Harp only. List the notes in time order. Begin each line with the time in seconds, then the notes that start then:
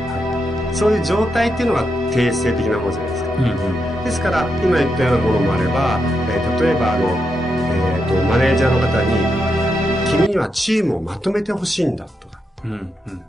Already playing: E3
0.04 E2
0.38 E3
0.72 E3
1.06 E2
1.38 E2
1.71 E2
2.38 E2
2.72 E2
3.06 E3
3.38 E3
3.72 E2
4.04 E2
4.38 E2
4.71 E3
5.04 E2
5.38 E2
5.71 E3
6.04 E3
6.36 E2
6.69 E2
7.03 E2
7.36 E3
7.69 E2
8.03 E2
8.35 E3
8.69 E3
9.02 E2
9.35 E2
9.68 E2
10.02 E3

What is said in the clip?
はい。そういう状態っていうのが定性的なものじゃないですか。うんうん。ですから、今言ったようなものもあれば、えー例えば、あの、えっ、と、マネージャーの方に、君にはチームをまとめてほしいんだとか、うんうん。